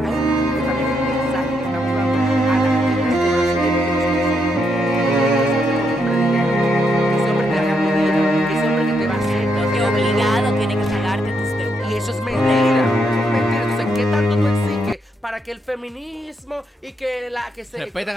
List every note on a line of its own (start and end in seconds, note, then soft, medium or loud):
0.00 1.67 D#2 soft
0.09 1.66 C3 soft
0.09 0.59 D#4 medium
0.09 1.61 C5 soft
0.62 1.68 C#4 soft
1.64 3.11 G#2 soft
1.64 2.16 F3 soft
1.64 3.13 C4 medium
1.64 4.58 C5 soft
2.14 2.62 D#3 soft
2.63 3.13 D#3 soft
3.11 4.59 F2 soft
3.11 4.56 F3 soft
3.11 3.60 F4 medium
3.60 4.58 D#4 medium
4.56 6.02 A#2 soft
4.56 5.07 F3 soft
4.56 6.02 C#4 medium
4.56 6.00 A#4 soft
5.05 5.55 C#3 soft
5.53 6.01 D#3 soft
6.01 7.52 C#3 soft
6.01 7.51 F3 medium
6.01 6.49 A#3 medium
6.01 7.47 A#4 soft
6.50 7.52 G#3 medium
7.50 9.10 D#3 soft
7.50 9.09 D#3 soft
7.50 8.54 G3 medium
7.50 9.10 A#4 soft
8.55 9.11 A#3 soft
9.08 12.08 G#2 soft
9.08 11.52 C3 soft
9.08 11.80 G#3 medium
9.08 10.60 C5 soft
10.70 11.26 G#4 soft
11.25 11.80 A#4 soft
11.79 12.32 C5 soft
12.32 12.41 G#2 soft
12.32 12.85 C3 medium
12.32 12.82 D#4 soft
12.32 12.82 G#4 soft
12.83 12.93 G#2 soft
12.83 13.88 A#2 medium
12.83 13.34 D#4 soft
12.83 13.33 G#4 soft
13.35 13.44 G#2 soft
13.35 13.85 D#4 soft
13.35 13.85 G#4 soft
13.86 14.64 G#2 medium
13.86 13.95 G#2 soft
13.86 14.36 D#4 soft
13.86 14.36 G#4 soft
14.37 14.45 G#2 soft
14.37 14.86 D#4 soft
14.37 14.85 G#4 soft
14.62 14.88 G2 soft
14.87 14.93 G#2 soft
14.87 14.93 A#2 medium
14.87 14.93 D#4 soft
14.87 14.93 G#4 soft